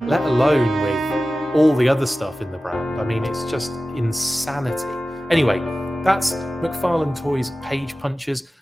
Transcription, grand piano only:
0, 0, Header, 1, 2, 480
1, 0, Start_track
1, 0, Tempo, 652174
1, 88, Time_signature, 4, 2, 24, 8
1, 6261, End_track
2, 0, Start_track
2, 0, Title_t, "Grand piano"
2, 0, Program_c, 0, 0
2, 0, Control_c, 0, 64, 127
2, 0, Note_on_c, 0, 65, 71
2, 0, Note_on_c, 0, 70, 73
2, 0, Note_on_c, 0, 72, 87
2, 0, Note_on_c, 0, 74, 84
2, 84, Note_on_c, 0, 63, 82
2, 88, Note_on_c, 0, 67, 71
2, 89, Note_on_c, 0, 36, 63
2, 90, Note_on_c, 0, 48, 62
2, 92, Note_off_c, 0, 72, 0
2, 92, Note_on_c, 0, 72, 86
2, 96, Control_c, 0, 64, 0
2, 102, Note_off_c, 0, 65, 0
2, 102, Note_off_c, 0, 74, 0
2, 103, Note_off_c, 0, 70, 0
2, 243, Control_c, 0, 64, 127
2, 300, Note_off_c, 0, 63, 0
2, 302, Note_off_c, 0, 67, 0
2, 304, Note_off_c, 0, 72, 0
2, 325, Note_on_c, 0, 63, 74
2, 331, Note_on_c, 0, 67, 72
2, 332, Note_on_c, 0, 72, 80
2, 755, Note_off_c, 0, 63, 0
2, 758, Note_off_c, 0, 67, 0
2, 758, Note_off_c, 0, 72, 0
2, 809, Note_on_c, 0, 62, 71
2, 814, Note_on_c, 0, 67, 80
2, 820, Note_on_c, 0, 72, 94
2, 856, Note_off_c, 0, 62, 0
2, 858, Note_on_c, 0, 63, 88
2, 1668, Note_off_c, 0, 67, 0
2, 1671, Note_off_c, 0, 72, 0
2, 1690, Note_off_c, 0, 63, 0
2, 1979, Note_off_c, 0, 36, 0
2, 1979, Note_off_c, 0, 48, 0
2, 2005, Note_on_c, 0, 65, 81
2, 2007, Note_on_c, 0, 29, 65
2, 2008, Note_on_c, 0, 69, 69
2, 2009, Note_on_c, 0, 41, 66
2, 2012, Note_on_c, 0, 72, 75
2, 2018, Control_c, 0, 64, 0
2, 2143, Control_c, 0, 64, 127
2, 2328, Note_off_c, 0, 65, 0
2, 2330, Note_off_c, 0, 69, 0
2, 2331, Note_off_c, 0, 72, 0
2, 2369, Note_on_c, 0, 65, 66
2, 2370, Note_on_c, 0, 69, 59
2, 2372, Note_on_c, 0, 72, 75
2, 3225, Note_off_c, 0, 65, 0
2, 3226, Note_off_c, 0, 69, 0
2, 3227, Note_off_c, 0, 72, 0
2, 3448, Note_on_c, 0, 65, 77
2, 3454, Note_on_c, 0, 69, 66
2, 3456, Note_on_c, 0, 72, 88
2, 3877, Note_off_c, 0, 65, 0
2, 3879, Note_off_c, 0, 69, 0
2, 3880, Note_off_c, 0, 72, 0
2, 3898, Note_off_c, 0, 29, 0
2, 3899, Note_off_c, 0, 41, 0
2, 3921, Note_on_c, 0, 65, 76
2, 3921, Note_on_c, 0, 69, 67
2, 3922, Note_on_c, 0, 41, 69
2, 3924, Note_on_c, 0, 29, 61
2, 3927, Note_on_c, 0, 74, 81
2, 4139, Note_off_c, 0, 65, 0
2, 4139, Note_off_c, 0, 69, 0
2, 4142, Note_off_c, 0, 74, 0
2, 4159, Note_on_c, 0, 65, 76
2, 4162, Note_on_c, 0, 69, 72
2, 4166, Note_on_c, 0, 74, 76
2, 4592, Note_off_c, 0, 65, 0
2, 4594, Note_off_c, 0, 69, 0
2, 4596, Note_off_c, 0, 74, 0
2, 4636, Note_on_c, 0, 65, 67
2, 4640, Note_on_c, 0, 69, 68
2, 4640, Note_on_c, 0, 75, 53
2, 4643, Note_on_c, 0, 72, 75
2, 4867, Note_off_c, 0, 75, 0
2, 4881, Note_on_c, 0, 77, 60
2, 5107, Note_off_c, 0, 77, 0
2, 5121, Note_on_c, 0, 79, 59
2, 5347, Note_off_c, 0, 79, 0
2, 5366, Note_on_c, 0, 81, 58
2, 5499, Note_off_c, 0, 65, 0
2, 5501, Note_off_c, 0, 69, 0
2, 5503, Note_off_c, 0, 72, 0
2, 5590, Note_off_c, 0, 81, 0
2, 5599, Note_on_c, 0, 84, 49
2, 5816, Note_off_c, 0, 41, 0
2, 5817, Note_off_c, 0, 29, 0
2, 5826, Note_off_c, 0, 84, 0
2, 5857, Control_c, 0, 64, 0
2, 6261, End_track
0, 0, End_of_file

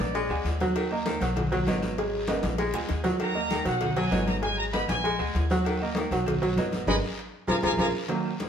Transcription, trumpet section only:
0, 0, Header, 1, 2, 480
1, 0, Start_track
1, 0, Tempo, 305966
1, 1189, Time_signature, 4, 2, 24, 8
1, 13303, End_track
2, 0, Start_track
2, 0, Title_t, "Trumpet section"
2, 0, Program_c, 0, 61
2, 0, Note_on_c, 0, 74, 81
2, 899, Note_off_c, 0, 74, 0
2, 5047, Note_on_c, 0, 82, 101
2, 5707, Note_off_c, 0, 82, 0
2, 5750, Note_on_c, 0, 78, 89
2, 6195, Note_off_c, 0, 78, 0
2, 6221, Note_on_c, 0, 80, 92
2, 6703, Note_off_c, 0, 80, 0
2, 6703, Note_on_c, 0, 82, 90
2, 6812, Note_off_c, 0, 82, 0
2, 6938, Note_on_c, 0, 80, 99
2, 7165, Note_off_c, 0, 80, 0
2, 7174, Note_on_c, 0, 82, 98
2, 7285, Note_off_c, 0, 82, 0
2, 7414, Note_on_c, 0, 83, 100
2, 7643, Note_off_c, 0, 83, 0
2, 7667, Note_on_c, 0, 80, 96
2, 8336, Note_off_c, 0, 80, 0
2, 10791, Note_on_c, 0, 83, 94
2, 10796, Note_on_c, 0, 75, 98
2, 10797, Note_on_c, 0, 80, 98
2, 10905, Note_off_c, 0, 83, 0
2, 10909, Note_off_c, 0, 75, 0
2, 10909, Note_off_c, 0, 80, 0
2, 11739, Note_on_c, 0, 77, 97
2, 11742, Note_on_c, 0, 82, 95
2, 11745, Note_on_c, 0, 80, 90
2, 11857, Note_off_c, 0, 77, 0
2, 11858, Note_off_c, 0, 82, 0
2, 11861, Note_off_c, 0, 80, 0
2, 11987, Note_on_c, 0, 77, 96
2, 11992, Note_on_c, 0, 80, 100
2, 11994, Note_on_c, 0, 82, 93
2, 12102, Note_off_c, 0, 77, 0
2, 12106, Note_off_c, 0, 80, 0
2, 12107, Note_off_c, 0, 82, 0
2, 12226, Note_on_c, 0, 82, 99
2, 12230, Note_on_c, 0, 77, 93
2, 12238, Note_on_c, 0, 80, 95
2, 12341, Note_off_c, 0, 82, 0
2, 12344, Note_off_c, 0, 77, 0
2, 12350, Note_off_c, 0, 80, 0
2, 13303, End_track
0, 0, End_of_file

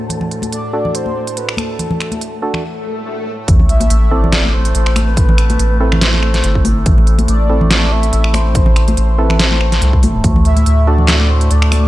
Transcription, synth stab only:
0, 0, Header, 1, 2, 480
1, 0, Start_track
1, 0, Tempo, 422535
1, 114, Time_signature, 4, 2, 24, 8
1, 13485, End_track
2, 0, Start_track
2, 0, Title_t, "Synth stab"
2, 0, Program_c, 0, 62
2, 0, Note_on_c, 0, 62, 76
2, 0, Note_on_c, 0, 66, 70
2, 0, Note_on_c, 0, 69, 83
2, 807, Note_off_c, 0, 62, 0
2, 807, Note_off_c, 0, 66, 0
2, 807, Note_off_c, 0, 69, 0
2, 832, Note_on_c, 0, 62, 74
2, 833, Note_on_c, 0, 66, 69
2, 833, Note_on_c, 0, 69, 83
2, 2727, Note_off_c, 0, 62, 0
2, 2727, Note_off_c, 0, 66, 0
2, 2727, Note_off_c, 0, 69, 0
2, 2752, Note_on_c, 0, 69, 84
2, 2753, Note_on_c, 0, 62, 75
2, 2753, Note_on_c, 0, 66, 70
2, 2993, Note_off_c, 0, 62, 0
2, 2993, Note_off_c, 0, 66, 0
2, 2993, Note_off_c, 0, 69, 0
2, 4673, Note_on_c, 0, 64, 74
2, 4673, Note_on_c, 0, 69, 88
2, 4674, Note_on_c, 0, 60, 79
2, 6567, Note_off_c, 0, 60, 0
2, 6567, Note_off_c, 0, 64, 0
2, 6567, Note_off_c, 0, 69, 0
2, 6592, Note_on_c, 0, 60, 78
2, 6593, Note_on_c, 0, 64, 72
2, 6594, Note_on_c, 0, 69, 87
2, 8487, Note_off_c, 0, 60, 0
2, 8487, Note_off_c, 0, 64, 0
2, 8487, Note_off_c, 0, 69, 0
2, 8514, Note_on_c, 0, 60, 80
2, 8514, Note_on_c, 0, 64, 75
2, 8514, Note_on_c, 0, 69, 88
2, 10408, Note_off_c, 0, 60, 0
2, 10408, Note_off_c, 0, 64, 0
2, 10408, Note_off_c, 0, 69, 0
2, 10432, Note_on_c, 0, 60, 79
2, 10433, Note_on_c, 0, 64, 74
2, 10433, Note_on_c, 0, 69, 87
2, 10891, Note_off_c, 0, 60, 0
2, 10891, Note_off_c, 0, 69, 0
2, 10892, Note_off_c, 0, 64, 0
2, 12352, Note_on_c, 0, 66, 73
2, 12353, Note_on_c, 0, 62, 80
2, 12353, Note_on_c, 0, 69, 87
2, 13485, Note_off_c, 0, 62, 0
2, 13485, Note_off_c, 0, 66, 0
2, 13485, Note_off_c, 0, 69, 0
2, 13485, End_track
0, 0, End_of_file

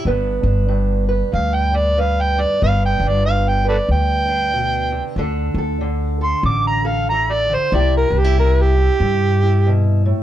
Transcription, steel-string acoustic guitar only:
0, 0, Header, 1, 2, 480
1, 0, Start_track
1, 0, Tempo, 638978
1, 38, Time_signature, 4, 2, 24, 8
1, 7677, End_track
2, 0, Start_track
2, 0, Title_t, "Steel-string acoustic guitar"
2, 0, Program_c, 0, 25
2, 47, Note_on_c, 0, 43, 72
2, 51, Note_on_c, 0, 59, 67
2, 54, Note_on_c, 0, 62, 67
2, 60, Note_on_c, 0, 71, 70
2, 325, Note_off_c, 0, 62, 0
2, 328, Note_on_c, 0, 62, 62
2, 512, Note_off_c, 0, 43, 0
2, 515, Note_on_c, 0, 43, 79
2, 812, Note_off_c, 0, 71, 0
2, 816, Note_on_c, 0, 71, 60
2, 992, Note_off_c, 0, 43, 0
2, 995, Note_on_c, 0, 43, 64
2, 1302, Note_off_c, 0, 62, 0
2, 1305, Note_on_c, 0, 62, 58
2, 1476, Note_off_c, 0, 43, 0
2, 1481, Note_off_c, 0, 71, 0
2, 1485, Note_on_c, 0, 43, 72
2, 1490, Note_on_c, 0, 71, 75
2, 1781, Note_off_c, 0, 62, 0
2, 1784, Note_on_c, 0, 62, 59
2, 1943, Note_off_c, 0, 71, 0
2, 1944, Note_off_c, 0, 59, 0
2, 1959, Note_off_c, 0, 43, 0
2, 1967, Note_on_c, 0, 43, 75
2, 1969, Note_on_c, 0, 59, 65
2, 1979, Note_off_c, 0, 62, 0
2, 1982, Note_on_c, 0, 62, 68
2, 1983, Note_on_c, 0, 71, 78
2, 2269, Note_off_c, 0, 62, 0
2, 2272, Note_on_c, 0, 62, 67
2, 2445, Note_off_c, 0, 43, 0
2, 2454, Note_on_c, 0, 43, 72
2, 2731, Note_off_c, 0, 71, 0
2, 2740, Note_on_c, 0, 71, 54
2, 2911, Note_off_c, 0, 43, 0
2, 2920, Note_on_c, 0, 43, 63
2, 3205, Note_off_c, 0, 62, 0
2, 3214, Note_on_c, 0, 62, 60
2, 3401, Note_off_c, 0, 43, 0
2, 3407, Note_on_c, 0, 47, 66
2, 3691, Note_on_c, 0, 48, 59
2, 3695, Note_off_c, 0, 47, 0
2, 3864, Note_off_c, 0, 59, 0
2, 3864, Note_off_c, 0, 71, 0
2, 3882, Note_off_c, 0, 48, 0
2, 3886, Note_off_c, 0, 62, 0
2, 3888, Note_on_c, 0, 50, 76
2, 3895, Note_on_c, 0, 62, 67
2, 3899, Note_on_c, 0, 69, 70
2, 4180, Note_off_c, 0, 69, 0
2, 4193, Note_on_c, 0, 69, 70
2, 4354, Note_off_c, 0, 50, 0
2, 4363, Note_on_c, 0, 50, 77
2, 4656, Note_off_c, 0, 69, 0
2, 4665, Note_on_c, 0, 69, 62
2, 4838, Note_off_c, 0, 50, 0
2, 4847, Note_on_c, 0, 50, 63
2, 5136, Note_off_c, 0, 69, 0
2, 5145, Note_on_c, 0, 69, 73
2, 5324, Note_off_c, 0, 50, 0
2, 5343, Note_on_c, 0, 52, 67
2, 5622, Note_off_c, 0, 52, 0
2, 5627, Note_on_c, 0, 50, 58
2, 5785, Note_off_c, 0, 62, 0
2, 5785, Note_off_c, 0, 69, 0
2, 5800, Note_off_c, 0, 50, 0
2, 5803, Note_on_c, 0, 48, 76
2, 5810, Note_on_c, 0, 64, 68
2, 5820, Note_on_c, 0, 67, 70
2, 6093, Note_off_c, 0, 64, 0
2, 6096, Note_on_c, 0, 62, 69
2, 6193, Note_off_c, 0, 62, 0
2, 6193, Note_on_c, 0, 64, 53
2, 6281, Note_off_c, 0, 48, 0
2, 6296, Note_on_c, 0, 48, 81
2, 6573, Note_off_c, 0, 64, 0
2, 6595, Note_on_c, 0, 64, 55
2, 6767, Note_off_c, 0, 48, 0
2, 6780, Note_on_c, 0, 48, 64
2, 7061, Note_off_c, 0, 64, 0
2, 7082, Note_on_c, 0, 64, 64
2, 7260, Note_on_c, 0, 47, 70
2, 7538, Note_off_c, 0, 47, 0
2, 7554, Note_on_c, 0, 45, 58
2, 7677, Note_off_c, 0, 45, 0
2, 7677, Note_off_c, 0, 48, 0
2, 7677, Note_off_c, 0, 64, 0
2, 7677, Note_off_c, 0, 67, 0
2, 7677, End_track
0, 0, End_of_file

